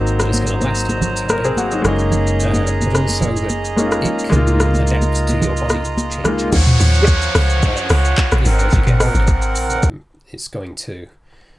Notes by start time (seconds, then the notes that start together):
Already playing: G#1 F#3 A#3 C4 D#4 C5 A#5
0.07 shaker
0.20 cross-stick, shaker
0.34 high conga, shaker
0.47 shaker
0.61 high conga, shaker
0.75 shaker
0.89 high conga, shaker
1.02 low conga, shaker
1.16 shaker
1.29 A#4, cross-stick, high conga, shaker
1.44 C4 G#4, shaker
1.57 A#3 F#4, high conga, shaker
1.71 F#3 D#4, shaker
1.82 F#1 G#3 A#3 G#4 D#5 A#5, cross-stick, low conga, shaker
1.86 C#4 D#4
1.99 shaker
2.12 low conga, shaker
2.27 shaker
2.40 shaker
2.54 high conga, shaker
2.67 shaker
2.81 high conga, shaker
2.95 cross-stick, shaker
3.09 high conga, shaker
3.22 low conga, shaker
3.37 shaker
3.49 high conga, shaker
3.65 shaker
3.76 G#3 A#3 C#4 D#4, high conga, shaker
3.86 F4
3.92 cross-stick, shaker
4.05 low conga, shaker
4.19 shaker
4.30 C#2 G#3 A#3 F4, low conga, shaker
4.34 D#4 F4
4.47 shaker
4.60 cross-stick, shaker
4.74 high conga, shaker
4.87 shaker
5.01 high conga, shaker
5.15 shaker
5.29 high conga, shaker
5.42 low conga, shaker
5.57 shaker
5.69 cross-stick, high conga, shaker
5.85 shaker
5.97 high conga, shaker
6.12 shaker
6.24 G#3 A#3 D#4 F4, cross-stick, low conga, shaker
6.39 shaker
6.52 D#2 F3 C#5 F#5, kick, crash, downlifter, shaker
6.67 mid tom, shaker
6.80 D#2, open hi-hat, shaker
6.95 shaker
7.07 kick, shaker
7.22 shaker
7.35 C#2, cross-stick, open hi-hat, shaker
7.50 shaker
7.63 kick, shaker
7.77 shaker
7.90 C#2, cross-stick, open hi-hat, shaker
8.05 shaker
8.18 kick, clap, shaker
8.32 A#1, cross-stick, shaker
8.45 G#1 C4 A#4, open hi-hat, shaker
8.59 shaker
8.73 G#1, kick, shaker
8.87 mid tom, shaker
9.00 cross-stick, open hi-hat, shaker
9.15 G#1, shaker
9.27 kick, shaker
9.42 shaker
9.55 A#1, open hi-hat, shaker
9.70 shaker
9.83 kick, shaker